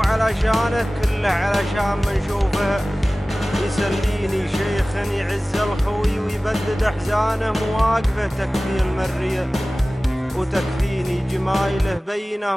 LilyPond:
<<
  \new Staff \with { instrumentName = "Picked electric bass" } { \clef bass \time 4/4 \key c \dorian \tempo 4 = 120 g,,8 g,,8 g,,8 g,,8 g,,8 g,,8 g,,8 g,,8 | g,,8 g,,8 g,,8 g,,8 g,,8 g,,8 g,,8 g,,8 | g,,8 g,,8 g,,8 g,,8 g,,4 g,,8 g,,8 | g,8 g,,8 g,,8 g,,8 g,,4 g,,8 d,8 |
c,8 c,8 c,8 c,8 c,4 c,8 c,8 | c8 c,8 c,8 c,8 c,4 c,8 a,,8 | }
  \new DrumStaff \with { instrumentName = "Drums" } \drummode { \time 4/4 <hh bd>8 hh16 <bd sn>16 <hh sn>8 hh8 <hh bd>8 hh8 <hh sn>8 hh8 | <hh bd>16 bd16 hh16 bd16 <hh sn>8 hh8 <bd sn>8 sn16 sn16 sn8 sn16 sn16 | <hh bd>8 hh8 <hh sn>8 <hh bd>8 hh8 hh8 <hh sn>8 <hh bd>8 | <hh bd>8 hh8 <hh sn>8 <hh bd>8 hh8 hh8 <hh sn>8 <hh bd>8 |
<hh bd>8 hh8 <hh sn>8 <hh bd>8 hh8 hh8 <hh sn>8 <hh bd>8 | <hh bd>8 hh8 <hh sn>8 <hh bd>8 hh8 hh8 <hh sn>8 <hh bd>8 | }
>>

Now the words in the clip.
علشانه كله علشان من شوفه. يسليني شيخ يعز الخوي ويبدد أحزانه مواقفه تكفي المريه وتكفيني جمايله بينه